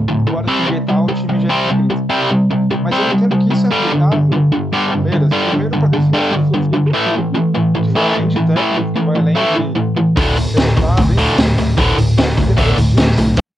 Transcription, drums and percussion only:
10.17 kick, open hi-hat
10.37 open hi-hat
10.57 snare, open hi-hat
10.77 kick, open hi-hat
10.97 kick, open hi-hat
11.18 open hi-hat
11.38 snare, open hi-hat
11.58 open hi-hat
11.78 kick, open hi-hat
11.98 open hi-hat
12.18 snare, open hi-hat
12.38 kick, open hi-hat
12.58 kick, open hi-hat
12.78 open hi-hat
12.97 snare, open hi-hat
13.17 open hi-hat
13.37 kick, open hi-hat

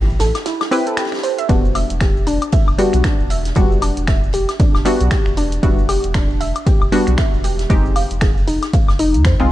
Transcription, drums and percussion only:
0.10 shaker
0.19 snare, open hi-hat, ride, shaker
0.35 snare, closed hi-hat, ride, high woodblock, shaker
0.46 snare, closed hi-hat, ride, shaker
0.61 snare, ride, high woodblock, shaker
0.71 open hi-hat, ride, shaker
0.87 closed hi-hat, shaker
0.97 finger snap, snare, closed hi-hat, ride, shaker
1.05 snare, ride
1.12 finger snap, snare, ride, shaker
1.18 snare, ride
1.23 open hi-hat, ride, shaker
1.38 closed hi-hat, shaker
1.49 kick, closed hi-hat, ride, shaker
1.65 shaker
1.75 open hi-hat, ride, high woodblock, shaker
1.90 closed hi-hat, shaker
2.01 finger snap, kick, snare, closed hi-hat, ride, shaker
2.17 shaker
2.26 open hi-hat, ride, shaker
2.42 closed hi-hat, high woodblock, shaker
2.52 kick, closed hi-hat, ride, shaker
2.68 high woodblock, shaker
2.79 open hi-hat, ride, shaker
2.93 finger snap, closed hi-hat, shaker
3.04 finger snap, kick, snare, closed hi-hat, ride, shaker
3.20 shaker
3.30 open hi-hat, ride, shaker
3.45 snare, closed hi-hat, shaker
3.55 kick, closed hi-hat, ride, shaker
3.72 shaker
3.82 open hi-hat, ride, high woodblock, shaker
3.97 closed hi-hat, shaker
4.07 finger snap, kick, snare, closed hi-hat, ride, shaker
4.24 shaker
4.33 open hi-hat, ride, shaker
4.49 snare, closed hi-hat, high woodblock, shaker
4.60 kick, closed hi-hat, ride, shaker
4.75 snare, high woodblock, shaker
4.85 open hi-hat, ride, shaker
5.01 closed hi-hat, shaker
5.11 finger snap, kick, snare, closed hi-hat, ride, shaker
5.26 finger snap, shaker
5.37 open hi-hat, ride, shaker
5.52 closed hi-hat, shaker
5.63 kick, closed hi-hat, ride, shaker
5.79 shaker
5.89 open hi-hat, ride, high woodblock, shaker
6.04 closed hi-hat, shaker
6.14 finger snap, kick, snare, closed hi-hat, ride, shaker
6.30 shaker
6.41 open hi-hat, ride, shaker
6.56 closed hi-hat, high woodblock, shaker
6.67 kick, closed hi-hat, ride, shaker
6.82 high woodblock, shaker
6.92 open hi-hat, ride, shaker
7.07 finger snap, closed hi-hat, shaker
7.18 finger snap, kick, snare, closed hi-hat, ride, shaker
7.34 shaker
7.44 open hi-hat, ride, shaker
7.59 snare, closed hi-hat, shaker
7.70 kick, closed hi-hat, ride, shaker
7.86 shaker
7.96 open hi-hat, ride, high woodblock, shaker
8.11 closed hi-hat, shaker
8.21 finger snap, kick, snare, closed hi-hat, ride, shaker
8.37 shaker
8.48 open hi-hat, ride, shaker
8.63 snare, closed hi-hat, high woodblock, shaker
8.73 kick, closed hi-hat, ride, shaker
8.88 snare, high woodblock, shaker
8.99 open hi-hat, ride, shaker
9.14 closed hi-hat, shaker
9.25 finger snap, kick, snare, closed hi-hat, ride, shaker
9.40 finger snap, shaker

